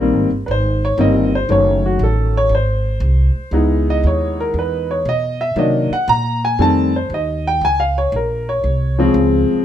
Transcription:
Already playing: A#1 D#3 G3 A#3 C4
0.13 G#1
0.30 G1
0.46 G#1 B4
0.51 C5
0.85 C#5
0.98 G1 D#3 G3 A#3 C4 D#5
1.35 C5
1.49 F#1 D#3 F#3 A3 C#4 C#5
1.86 F#4
1.99 A1
2.04 A4
2.37 C#5
2.49 G#1
2.55 C5
3.00 C2
3.36 muted upright bass stroke
3.51 C#2 G#3 B3 D#4 E4
3.90 D#5
4.04 D#2 C#5
4.40 A#4
4.54 E2
4.59 B4
4.91 C#5
5.05 B2 D#5
5.41 E5
5.56 C3 D#3 F#3 A#3 D4 D#5
5.90 F#5, muted upright bass stroke
6.08 A#2 A#5
6.45 G#5
6.59 F2 D#3 G3 A3 C4 A5
6.96 C5
7.10 D#2
7.14 D#5
7.47 G5
7.61 C#2 G#5
7.80 F5
7.98 C#5
8.12 A#1 A#4
8.49 C#5
8.64 C2
8.98 C#3 F3 G#3 C4
9.14 C#2
9.50 muted upright bass stroke

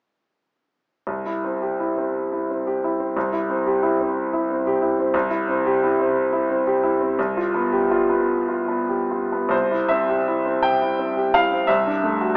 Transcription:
1.07 C2
1.26 E4
1.44 C4
1.62 G4
1.80 E4
1.98 C4
2.33 E4
2.51 C4
2.67 G4
2.84 E4
3.00 C4
3.17 C2
3.33 E4
3.49 C4
3.66 G4
3.83 E4
4.01 C4
4.33 E4
4.51 C4
4.67 G4
4.82 E4
4.99 C4
5.14 C2
5.30 E4
5.48 C4
5.66 G4
5.83 E4
6.00 C4
6.33 E4
6.50 C4
6.67 G4
6.83 E4
7.01 C4
7.19 C2
7.37 F4
7.54 B3
7.72 G4
7.91 F4
8.10 B3
8.49 F4
8.68 B3
8.89 G4
9.11 F4
9.32 B3
9.49 C2 C5
9.71 E4
9.88 C4 E5
10.09 G4
10.28 E4
10.46 C4
10.63 G5
10.82 E4
10.99 C4
11.17 G4
11.34 E4 F5
11.51 C4
11.67 C2 E5
11.86 D4
12.04 A3
12.21 F#4

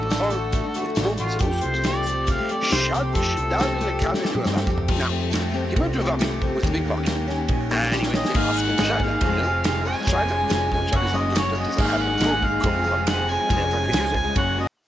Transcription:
Already playing: A1 D3 A3 F#4 A4
0.00 A3 D4 F#4
0.10 D3 A3 D4 F#4, snare, closed hi-hat, tambourine
0.22 snare
0.30 D3 A3 D4 F#4, closed hi-hat, tambourine
0.52 A3, kick, closed hi-hat, tambourine
0.63 A3 D4 F#4
0.74 D3 A3 D4 F#4, closed hi-hat, tambourine
0.95 A1 D3 A3 D4 F#4, snare, closed hi-hat, tambourine
1.08 A3 D4 F#4, snare
1.17 A1 D3 A3 D4 F4 F#4, closed hi-hat, tambourine
1.39 F2 F3 A3 C4 G4, kick, closed hi-hat
1.61 C2 F3 C5, closed hi-hat
1.73 A3 C4 G4
1.83 F3 A3 C4 G4, snare, closed hi-hat, tambourine
1.88 D5
2.05 F3 A3 C4 G4, closed hi-hat, tambourine
2.27 A3, kick, closed hi-hat, tambourine
2.31 F5
2.38 A3 C4 G4
2.49 F3 A3 C4 G4 D5, closed hi-hat
2.62 snare
2.69 C2 F3 A3 C4 G4 C5, snare, closed hi-hat, tambourine
2.80 A3 C4 G4
2.91 F3 A3 C4 G4, closed hi-hat, tambourine
2.95 C2
3.13 F2 F3 A3 C4 G4 A4, kick, closed hi-hat, tambourine
3.37 C2 F3, closed hi-hat, tambourine
3.48 A3 C4 G4
3.58 F3 A3 C4 G4, snare, closed hi-hat, tambourine
3.79 F3 A3 C4 G4, closed hi-hat
4.01 A3, kick, tambourine
4.13 A3 C4 G4, snare
4.23 F3 A3 C4 G4, snare, tambourine
4.35 A3 C4 G4, mid tom
4.44 G2 F3 C4, snare, tambourine
4.49 A3 G4
4.57 C4 G4, snare
4.61 A3
4.67 F2 F3 A3 C4 G4, kick, tambourine
4.78 floor tom
4.88 F2 F3 A3 C4 G4, kick, crash
4.99 A3 C4 G4
5.09 F3 A3 C4 G4
5.19 A3 C4 G4
5.30 F3 A3 C4 G4, snare, ride bell, tambourine
5.52 F3 A3 C4 G4
5.64 A3 C4 G4
5.76 C2 F3, kick, ride bell
5.98 F3 A3 C4 G4
6.07 A3 C4 G4
6.19 F3 A3 C4 G4, snare, ride bell, tambourine
6.41 F3 A3 C4 G4, kick
6.52 A3 C4 G4
6.62 D#2 D#3 A#3 C#4 G4, kick, ride bell
6.73 A#3 C#4 G4
6.85 D#3 A#3 C#4 G4
6.97 A#3 C#4 G4
7.06 D#3 A#3 C#4 G4, snare, ride bell, tambourine
7.28 D#3 A#3 C#4 G4, snare
7.38 A#3 C#4 G4
7.48 A#1 D#3, kick, ride bell
7.69 D#3 A#3 C#4 G4
7.81 A#3 C#4 G4, snare
7.92 D#3 A#3 C#4 G4, snare, tambourine
8.03 snare
8.12 D#3 A#3 C#4 G4 D#5, snare
8.25 snare
8.34 G#1 G#3 A#3 D#4 G#4 F5, kick, crash, tambourine
8.58 F#5
8.67 A#3 D#4 G#4
8.78 G#1 G#3 A#3 D#4 G#4, snare, ride bell, tambourine
9.00 G#3 A#3 D#4 F5, kick
9.04 G#4
9.21 F1 F2 C3 F3 G#3, kick, ride bell, tambourine
9.25 C3 F3 G#3 C4 G#4
9.42 F3 G#3 C4 G#4, tambourine
9.47 G#4
9.64 F2 C3 F3, snare, ride bell, tambourine
9.68 G#3 C4 G#4
9.85 F3 G#3 C4 G#4 G#5, tambourine
9.97 F3 G#3 C4 G#4
10.06 F1 F3 G#3 C#4 G#4, kick, ride bell, tambourine
10.28 tambourine
10.38 G#3 C#4 G#4
10.48 F1 F3 G#3 C#4 G#4, snare, ride bell, tambourine
10.70 F3 G#3 C#4 G#4 G#5, kick
10.82 G#3 C#4 G#4
10.92 F#1 F#2 C#3 F#3 A#3 C#4 F#4 F#5, kick, ride bell, tambourine
11.12 F#3 A#3 C#4 F#4 D#5, tambourine
11.16 F#3
11.35 F#2 C#3 F#3 A#3 C#4 F#4 C#5, snare, ride bell, tambourine
11.55 F#3 A#3 F#4, tambourine
11.60 C#4 F#4 D#5
11.68 F#3 A#3 C#4 F#4
11.76 G#1 G#3 A#3 D#4, kick, tambourine, crash
11.81 G#4 F5
11.98 tambourine
12.02 F#5
12.10 A#3 D#4 G#4
12.18 G#1 G#3, snare, ride bell, tambourine
12.22 A#3 D#4 G#4
12.41 G#3 A#3 D#4 G#4 F5, kick
12.51 A#3 D#4 G#4
12.62 F1 F2 C3 F3 G#3 C4 G#4, kick, ride bell, tambourine
12.84 F3 G#3 C4, tambourine
12.88 G#4
12.97 F3 G#3 C4 G#4
13.07 F2 C3 F3 G#3 C4 G#4 F#5, snare, ride bell, tambourine
13.29 F3 G#3 C4 G#4 G#5, tambourine
13.39 F3 G#3 C4 G#4
13.49 F1 F3 G#3 C#4 G#4, kick, ride bell, tambourine
13.71 tambourine
13.81 G#3 C#4 G#4
13.91 C#2 F3 G#3 C#4 G#4, snare, ride bell, tambourine
14.14 F3 G#3 C#4 G#4 G#5, kick, tambourine
14.24 G#3 C#4 G#4
14.33 F#1 F#2 C#3 F#3 A#3 C#4 F#4, kick, ride bell, tambourine
14.38 F#5
14.57 F#3 A#3 C#4 F#4 D#5

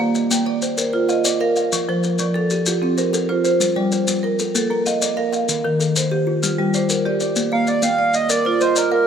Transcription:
Already playing: A#3 D5
0.00 A#3 F5
0.15 D#5, maracas
0.31 A#3 G5, maracas
0.46 D5
0.62 C5, maracas
0.77 A#4 C5, maracas
0.93 F4 A#4
1.09 D#5 F5, maracas
1.25 D5, maracas
1.40 A#4 F5
1.56 F5, maracas
1.72 F3, maracas
1.89 F3 C5
2.03 A#4, maracas
2.19 F3 D5, maracas
2.34 A4
2.50 G4, maracas
2.66 F4 G4, maracas
2.82 C4 F4
2.98 A#4 C5, maracas
3.13 A4, maracas
3.29 F4 C5
3.44 C5, maracas
3.60 G3, maracas
3.76 G3 D5
3.92 C5, maracas
4.07 G3, maracas
4.23 A#4
4.39 A4, maracas
4.55 A#3 A4, maracas
4.70 A#3 A#4
4.86 D#5 F5, maracas
5.02 D5, maracas
5.17 A#4 F5
5.33 F5, maracas
5.49 D#3, maracas
5.64 D#3 A#4
5.80 A4, maracas
5.96 D#3 C5, maracas
6.11 G4
6.27 F4
6.43 G3 F4, maracas
6.58 G3 G4
6.74 C5 D5, maracas
6.89 A#4, maracas
7.05 G4 D5
7.20 D5, maracas
7.36 A#3, maracas
7.52 A#3 D#5 F5
7.67 D5 D#5, maracas
7.82 A#3 F5 G5, maracas
7.99 D5
8.14 D#5, maracas
8.29 A#4 D5, maracas
8.45 F4 C5
8.61 C5 D#5, maracas
8.76 A#4 D5, maracas
8.92 A#4 F5

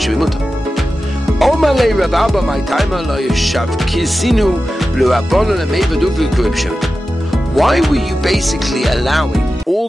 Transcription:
Already playing: G#3 C#4 D#4 E4 F#4 G#4 C#5 G#5 E6
0.02 C#2 G#3, closed hi-hat
0.15 G#3 C#4 E4 G#4, closed hi-hat
0.27 G#1 C#3, kick, closed hi-hat
0.40 E3 C#4 A4, closed hi-hat
0.52 G#1 G#3 C#4 E4 G#4, closed hi-hat
0.65 C#4 E4 G#4, closed hi-hat
0.78 C#2 C#3, kick, clap, closed hi-hat
0.90 E3, closed hi-hat
1.03 C#2 G#3, closed hi-hat
1.15 C#4, closed hi-hat
1.28 C#2 C#3 G#3 C#4 E4 G#4, kick, closed hi-hat, high conga
1.41 E3, closed hi-hat
1.53 C#2 G#3, closed hi-hat
1.66 C#4 A4, clap, closed hi-hat
1.78 G#1 C#3, kick, clap, closed hi-hat
1.91 E3 E4 G#4, closed hi-hat, high conga
2.04 G#1 G#3, closed hi-hat
2.16 G#3 C#4 E4 G#4, closed hi-hat
2.29 G#1 C#3, kick, closed hi-hat
2.41 E3 E4 C#5, closed hi-hat, high conga
2.54 G#1 G#3 C#4 E4 G#4, closed hi-hat
2.67 C#4 B4 D#5, closed hi-hat
2.79 C#2 C#3, kick, clap, closed hi-hat
2.92 E3, closed hi-hat
3.05 C#2 G#3, closed hi-hat
3.17 C#4, closed hi-hat
3.30 E2 E3 G#3 B3 E4 G#4 B4 E6, kick, closed hi-hat, high conga
3.42 G#3, closed hi-hat
3.55 E2 B3, closed hi-hat
3.67 E4 F#4 A4, closed hi-hat
3.80 E2 E3, kick, clap, closed hi-hat
3.93 G#3 E4 G#4, closed hi-hat
4.05 E2 B3, closed hi-hat
4.18 G#3 B3 E4 G#4, closed hi-hat
4.30 B1 E3, kick, closed hi-hat
4.43 G#3 E4 C#5, closed hi-hat
4.56 B1 G#3 B3 E4 G#4, closed hi-hat
4.68 E4 C#5, closed hi-hat
4.81 E2 E3, kick, clap, closed hi-hat
4.94 G#3, closed hi-hat
5.06 E2 B3, closed hi-hat
5.19 E4, closed hi-hat
5.31 E2 E3 G#3 B3 D#4 E4 F#4 G#4, kick, closed hi-hat, high conga
5.44 G#3, closed hi-hat
5.57 E2 B3, closed hi-hat
5.69 E4 G#4, clap, closed hi-hat
5.82 B1 E3, kick, clap, closed hi-hat
5.94 G#3 E4 G#4, closed hi-hat, high conga
6.07 B1 B3, closed hi-hat
6.20 G#3 B3 E4 G#4, closed hi-hat
6.32 B1 E3, kick, closed hi-hat
6.45 G#3 G#4 B4, closed hi-hat, high conga
6.57 B1 G#3 B3 E4 G#4, closed hi-hat
6.70 E4 G#4 B4, closed hi-hat
6.83 E2 E3, kick, clap, closed hi-hat
6.95 G#3, closed hi-hat
7.08 E2 B3, closed hi-hat
7.20 E4, closed hi-hat
7.33 C#2 C#3 G#3 C#4 E4 G#4 C#5 G#5 E6, kick, closed hi-hat, high conga
7.46 E3, closed hi-hat
7.58 C#2 G#3, closed hi-hat
7.71 C#4 D#4 F#4, closed hi-hat
7.83 C#2 C#3, kick, clap, closed hi-hat
7.96 E3 D#4 F#4, closed hi-hat
8.09 C#2 G#3, closed hi-hat
8.21 G#3 C#4 E4 G#4, closed hi-hat
8.34 G#1 C#3, kick, closed hi-hat
8.47 E3 C#4 A4, closed hi-hat
8.59 G#1 G#3 C#4 E4 G#4, closed hi-hat
8.72 C#4 E4 G#4, closed hi-hat
8.84 C#2 C#3, kick, clap, closed hi-hat
8.97 E3, closed hi-hat
9.10 C#2 G#3, closed hi-hat
9.22 C#4, closed hi-hat
9.35 B1 D#3 F#3 B3 D#4 F#4 B4 D#5 F#5 D#6, kick, closed hi-hat, high conga
9.47 F#3, closed hi-hat
9.60 B1, closed hi-hat

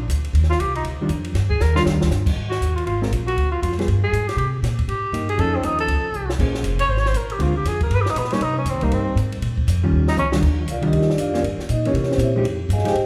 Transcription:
0.08 D2, hi-hat pedal, ride
0.24 ride
0.33 D#2, ride
0.44 snare
0.50 F4, snare
0.58 C2 G4, hi-hat pedal, ride
0.75 D#4, ride
0.83 D2, ride
1.01 D#3 G3 D4 F4
1.09 F2, hi-hat pedal, ride
1.24 ride
1.34 G2, snare, ride
1.50 G#4, kick
1.60 D#2 A#4, snare, hi-hat pedal
1.75 D#3 G3 D4 F4, snare
1.85 F2, snare
1.94 D#2
2.01 D2, snare
2.11 G2, snare, hi-hat pedal
2.26 kick, crash
2.36 G#2
2.50 F#4, snare
2.61 D#2, hi-hat pedal, ride
2.76 F4, ride
2.86 G#1 F4, ride
3.02 G#3 C4 F4 A#4, snare
3.11 A#1, hi-hat pedal, ride
3.27 F#4, ride
3.37 D2, ride
3.52 F4
3.62 F2 F4, hi-hat pedal, ride
3.72 snare
3.78 G3 B3 F4 G#4, snare, ride
3.88 G2, ride
4.04 G#4
4.12 G#2, hi-hat pedal, ride
4.28 G4, snare, ride
4.37 C3 G4, ride
4.62 A#2, snare, hi-hat pedal, ride
4.79 kick, ride
4.88 G#2 G4, ride
5.12 G2 A#3 D#4 G4, hi-hat pedal, ride
5.29 G#4, ride
5.38 F2 F3 C#4 D#4 A4, ride
5.56 C4
5.63 D#2 D#4, hi-hat pedal, ride
5.79 A4, ride
5.87 C#2, ride
6.03 muted upright bass stroke
6.12 C2, hi-hat pedal
6.30 snare
6.39 A#1 A#3 C#4 G#4 C5, kick, crash
6.55 snare
6.63 F1, hi-hat pedal, ride
6.79 C#5, ride
6.87 G#1 C5
6.97 C#5, snare
7.06 C5, snare
7.13 A#1 A#4, hi-hat pedal, ride
7.30 G4, ride
7.39 D2 D3 G#3 C4 F4, ride
7.57 G4
7.65 F2 G#4, snare, hi-hat pedal, ride
7.81 A#4, kick, ride
7.90 G2, ride
7.95 B4
8.02 G4
8.06 snare
8.10 D#4
8.15 A#2 B3, hi-hat pedal, ride
8.25 snare
8.30 G3 A#3 C#4 D#4, snare, ride
8.41 C3 D#4, ride
8.58 C#4
8.65 F2, hi-hat pedal, ride
8.70 C4
8.74 D#2
8.81 C2 G3 A#3 D#4, ride
8.91 G2 C4, ride
9.15 G#2, hi-hat pedal, ride
9.32 ride
9.41 A#2, ride
9.58 kick
9.67 F2, hi-hat pedal, ride
9.83 D#3 G3 C#4 F4
9.92 D#2
10.08 D#4, snare
10.16 C#2 C#4, hi-hat pedal, mid tom
10.32 D#3 G3 D4 F4, snare
10.42 D#2, kick, crash
10.67 C2 F5, hi-hat pedal, ride
10.71 F4 A#4 D5
10.81 D#3 G3 D4 F4, ride
10.87 D#4 G4 A#4 D#5
10.92 D2, ride
11.02 snare
11.10 D4 G4 A#4 D5, snare
11.17 F2 D5 F5, hi-hat pedal, ride
11.21 F4 A#4
11.34 F3 A#3 C#4, snare
11.43 G2, ride
11.58 muted upright bass stroke, snare
11.69 A#2 D#4 D#5, hi-hat pedal, ride
11.85 E3 A#3 C#4 G4 A#4 C#5, ride
11.94 C3, ride
12.04 snare
12.11 C4 E4 G4 C5, snare
12.18 A#2, hi-hat pedal, ride
12.23 E4 C5 C#5 E5
12.36 F3 G#3 D#4 G4
12.44 F2, ride
12.69 G2 F5, hi-hat pedal, ride
12.73 G#4 D#5 G#5
12.79 snare
12.84 F3 G#3 D#4 G4, snare, ride
12.89 G4 C5 D#5 G5
12.95 G#2, ride

